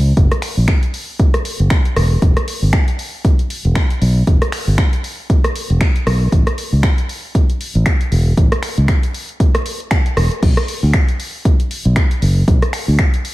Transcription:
Already playing: fingered electric bass C#2
0.17 fingered electric bass F#1, kick, closed hi-hat
0.31 cross-stick, closed hi-hat
0.42 finger snap, open hi-hat
0.57 fingered electric bass A#1
0.68 finger snap, kick, closed hi-hat
0.83 closed hi-hat
0.94 open hi-hat
1.19 kick, closed hi-hat
1.34 cross-stick, closed hi-hat
1.45 open hi-hat
1.60 fingered electric bass F#1, closed hi-hat
1.70 finger snap, kick, closed hi-hat
1.85 closed hi-hat
1.96 fingered electric bass E1, cross-stick, open hi-hat
2.22 fingered electric bass E1, kick, closed hi-hat
2.37 cross-stick, closed hi-hat
2.48 open hi-hat
2.62 fingered electric bass G1
2.73 finger snap, kick, closed hi-hat
2.88 closed hi-hat
2.99 open hi-hat
3.25 kick, closed hi-hat
3.39 closed hi-hat
3.50 open hi-hat
3.65 fingered electric bass E1, closed hi-hat
3.75 finger snap, kick, closed hi-hat
3.90 closed hi-hat
4.02 fingered electric bass B1, open hi-hat
4.27 kick, closed hi-hat
4.42 cross-stick, closed hi-hat
4.52 finger snap, open hi-hat
4.67 fingered electric bass G1
4.78 finger snap, kick, closed hi-hat
4.93 closed hi-hat
5.04 open hi-hat
5.30 kick, closed hi-hat
5.44 cross-stick, closed hi-hat
5.55 open hi-hat
5.70 fingered electric bass E1, closed hi-hat
5.81 finger snap, kick, closed hi-hat
5.96 closed hi-hat
6.07 fingered electric bass B1, cross-stick, open hi-hat
6.32 fingered electric bass A1, kick, closed hi-hat
6.47 cross-stick, closed hi-hat
6.58 open hi-hat
6.72 fingered electric bass C#2
6.83 finger snap, kick, closed hi-hat
6.98 closed hi-hat
7.09 open hi-hat
7.35 kick, closed hi-hat
7.50 closed hi-hat
7.61 open hi-hat
7.75 fingered electric bass A1, closed hi-hat
7.86 finger snap, kick, closed hi-hat
8.01 closed hi-hat
8.12 fingered electric bass E1, open hi-hat
8.37 fingered electric bass A1, kick, closed hi-hat
8.52 cross-stick, closed hi-hat
8.63 finger snap, open hi-hat
8.78 fingered electric bass C#2, closed hi-hat
8.88 finger snap, kick, closed hi-hat
9.03 closed hi-hat
9.14 open hi-hat
9.29 closed hi-hat
9.40 kick, closed hi-hat
9.55 cross-stick, closed hi-hat
9.66 open hi-hat
9.80 closed hi-hat
9.91 finger snap, kick, closed hi-hat
10.06 closed hi-hat
10.17 fingered electric bass E1, cross-stick, open hi-hat
10.32 closed hi-hat
10.43 fingered electric bass B1, kick, closed hi-hat, crash
10.57 cross-stick, closed hi-hat
10.68 open hi-hat
10.83 fingered electric bass D2
10.93 finger snap, kick, closed hi-hat
11.08 closed hi-hat
11.20 open hi-hat
11.45 kick, closed hi-hat
11.60 closed hi-hat
11.71 open hi-hat
11.85 fingered electric bass B1, closed hi-hat
11.96 finger snap, kick, closed hi-hat
12.11 closed hi-hat
12.22 fingered electric bass F#1, open hi-hat
12.48 fingered electric bass B1, kick, closed hi-hat
12.62 cross-stick, closed hi-hat
12.73 finger snap, open hi-hat
12.88 fingered electric bass D2
12.99 finger snap, kick, closed hi-hat
13.14 closed hi-hat
13.25 open hi-hat

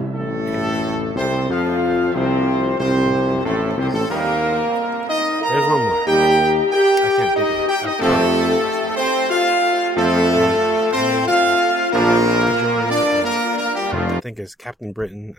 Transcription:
0.00 timpani C3
0.14 tuba A1, trombone section A2, french horn section A3, trumpet section A4
1.15 tuba C2, trombone section C3, french horn section C4, trumpet section C5
1.49 tuba F2, trombone section F3, french horn section F4, trumpet section F5
2.14 tuba C2, trombone section C3, french horn section C4, trumpet section C5
2.79 tuba C2, trombone section C3, french horn section C4, trumpet section C5
3.44 tuba A1, trombone section A2, french horn section A3, trumpet section A4
3.77 tuba C2, trombone section C3, french horn section C4, trumpet section C5
3.93 tuba A1, trombone section A2, french horn section A3, trumpet section A4
4.10 tuba D#2, trombone section G3 D#4, french horn section A#3, trumpet section A#4
5.08 french horn section D#4, trumpet section D#5
5.42 french horn section A#4, trumpet section A#5
6.06 tuba D#2, trombone section G3 D#4, french horn section G4, trumpet section G5
6.71 french horn section G4, trumpet section G5
7.36 french horn section D#4, trumpet section D#5
7.68 french horn section G4, trumpet section G5
7.85 french horn section D#4, trumpet section D#5
7.99 tuba F2, trombone section F3 C4, french horn section A3, trumpet section A4
8.97 french horn section C4, trumpet section C5
9.30 french horn section F4, trumpet section F5
9.96 tuba F2, trombone section F3 C4, french horn section A3, trumpet section A4
10.92 french horn section C4, trumpet section C5
11.27 french horn section F4, trumpet section F5
11.92 tuba A#1, trombone section F3 D4, french horn section A#3, trumpet section A#4
12.91 french horn section D4, trumpet section D5
13.24 french horn section A#3, trumpet section A#4
13.58 french horn section A#3, trumpet section A#4
13.75 french horn section G3, trumpet section G4
13.92 tuba F1, timpani F2, french horn section F3, trombone section F3 A3, trumpet section F4

